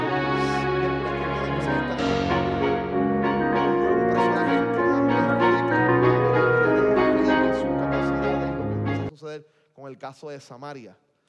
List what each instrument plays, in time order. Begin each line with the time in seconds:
0.06 double bass section C#2, tuba C#2, cello section C#3, viola section C#4 F#4, violin section F#4 G#5, marimba F#4
1.02 double bass section C#2, tuba C#2, cello section C#3, viola section C#4 F4, violin section G#5
1.52 cello section D#3
1.66 cello section C#3, french horn section B3, clarinet D#4
1.98 double bass section F#1, tuba F#1, cello section F#2, french horn section A#3, bassoon A#3, clarinet C#4, concert bass drum, crash
2.28 viola section C#4, french horn section C#4, clarinet F4, violin section A#4 F#5
2.46 french horn section D#4, clarinet F#4
2.60 viola section C#4, french horn section F4, clarinet G#4, violin section A#4 F#5
2.92 double bass section C#2, tuba C#2, cello section C#2, bassoon A#3, french horn section C#4, clarinet F#4
3.22 french horn section C#4, viola section C#4, clarinet F4, violin section A#4 F#5
3.38 french horn section B3, clarinet D#4
3.53 french horn section C#4, viola section C#4, clarinet F4, violin section A#4 F#5
3.83 double bass section A#1, tuba A#1, cello section A#2, french horn section C#4, clarinet F#4
4.16 viola section C#4, french horn section C#4, clarinet F4, violin section A#4 F#5
4.31 french horn section B3, clarinet D#4
4.46 french horn section A#3, viola section C#4, clarinet C#4, violin section A#4 F#5
4.78 double bass section A#1, tuba A#1, cello section A#2, french horn section C#4, bassoon C#4, clarinet F4
5.09 french horn section B3, viola section C#4, clarinet D#4, violin section A#4 F#5
5.24 french horn section A#3, clarinet C#4
5.39 french horn section C#4, viola section C#4, clarinet F4, violin section A#4 F#5
5.71 double bass section B1, tuba B1, cello section B2, french horn section B3, bassoon B3, clarinet D#4
5.87 french horn section C#4, clarinet F4
6.02 viola section D#4, french horn section D#4, clarinet F#4, violin section G#4 G#5
6.19 french horn section F4, clarinet G#4
6.34 viola section D#4, french horn section F#4, violin section G#4 G#5, clarinet A#4
6.64 double bass section C2, tuba C2, cello section C3, bassoon G#3, french horn section D#4, clarinet G#4
6.95 french horn section D#4, viola section D#4, clarinet F#4, violin section G#4 F#5
7.27 french horn section C4, clarinet D#4, viola section D#4, violin section G#4 F#5
7.59 double bass section C#2, tuba C#2, cello section C#3, bassoon F3, french horn section G#3, clarinet C#4
7.91 viola section C#4, violin section G#4 F5
8.23 viola section C#4, violin section G#4 F5
8.54 double bass section G#1, tuba G#1, cello section G#2
8.85 viola section C#4, violin section G#4 F5